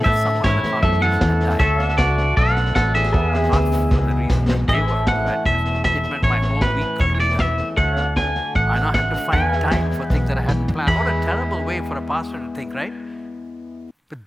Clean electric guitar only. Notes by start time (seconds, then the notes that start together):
0.04 A4 E5
0.44 E4 C#5
0.83 A4 E5
1.02 A4 F#5
1.59 A4 E5
1.98 F#4 D5
2.37 A4 F#5
2.75 A4 F#5
2.95 G#4 E5
4.69 E5
5.08 F#5
5.46 E5
5.85 E5
6.24 C#5
6.62 B4
7.01 C#5
7.15 C#5
7.20 D5
7.40 E5
7.78 F#5
8.17 G#5
8.56 F#5
8.95 F#5
9.33 G#5
10.10 F#5
10.88 B5